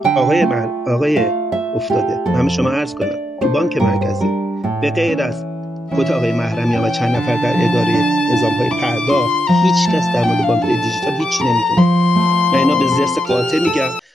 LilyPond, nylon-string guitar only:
\new Staff \with { instrumentName = "Nylon-string guitar" } { \time 3/4 \key d \minor \tempo 4 = 78 << { g''4. f''8 e''8 g'8 | a'4 d''8 c''8 bes'16 c''16 bes'8 | a'2 r4 | r2. |
r2. | r2. | } \\ { d8 <a f'>4 <a f'>4 <a f'>8 | f,8 <a d'>4 <a d'>8 g,8 <g d'>8 | a,8 <e cis'>4 <e cis'>4 <e cis'>8 | d8 f8 d'8 f'8 e'8 f'8 |
f8 a8 d'8 a'8 g'8 a'8 | f8 a8 c'8 a'8 g'8 a'8 | } >> }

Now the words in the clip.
آقای مر... آقای افتاده. من همه شما عرض کنم. تو بانک مرکزی. به غیر از خود آقای محرمیان و چند نفر در اداره نظام های پرداخت هیچ کس در مورد بانک دیجیتال هیچی نمی‌دونه. من اینا به زرس قاطع میگم